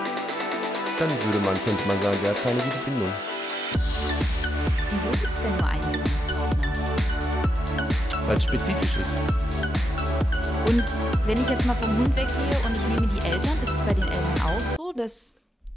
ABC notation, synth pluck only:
X:1
M:4/4
L:1/16
Q:1/4=130
K:D
V:1 name="Synth pluck"
z16 | z16 | f'3 a'3 f'3 a'4 f'3 | f'3 a'3 f'3 a'4 f'3 |
e'3 f'3 e'3 f'4 g'3 | e'3 f'3 e'3 f'4 g'3 | e'3 f'3 e'3 f'4 g'3 | e'3 f'3 e'3 f'4 g'3 |]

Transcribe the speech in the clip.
dann würde man, könnte man sagen, der hat keine gute Bindung. Wieso gibt es denn nur einen Bindungspartner? Weil es spezifisch ist. Und wenn ich jetzt mal vom Hund weggehe und ich nehme die Eltern, ist es bei den Eltern auch so, dass